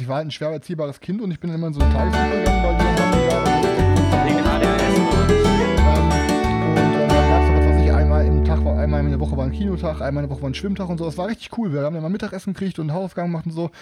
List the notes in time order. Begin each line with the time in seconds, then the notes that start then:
1.79 D2 D3 D4
1.98 A3
2.12 D3 A3 D4 F#4 D5 F#5
2.31 D4
2.46 A1 A2 D4 D5 F#5
2.64 D4
2.79 D3 A3 D4 F#4 D5 F#5
2.97 D4 F#4 A4 C#5
3.12 B1 B2 B3 F#4 B4
3.30 B3 A4 C#5
3.45 D3 B3 D4 F#4 A4 D5 F#5
3.63 D4 E4 G4
3.78 F#1 F#2 D4 F#4
3.96 C#4 D4 E4
4.12 B2 B3 D#4 F#4 D5 F#5
4.29 B3 D4
4.45 A1 A2 G3 C#4 E4
4.63 C#4 E4 G4
4.78 E3 G3 A3 C#4 E4 G4 B4 C#5 G5
4.96 C#4 E4 F#4 A4
5.11 E1 E2 G3 E4 G4
5.29 E4 G4 G#4
5.44 E3 G3 A3 C#4 E4 A4 C#5 G5
5.61 C#4 G4 B4
5.77 D2 D3 A3 F#4 A4
5.95 D4 E4 G4
6.10 D3 A3 D4 F#4 D5 F#5
6.29 D4 F#4
6.44 A1 A2 A3
6.62 D4
6.76 D3 A3 D4 F#4 D5 F#5
6.95 D4
7.08 D2 D3 A3 D4 F#4 D5 F#5
7.12 F#4 A4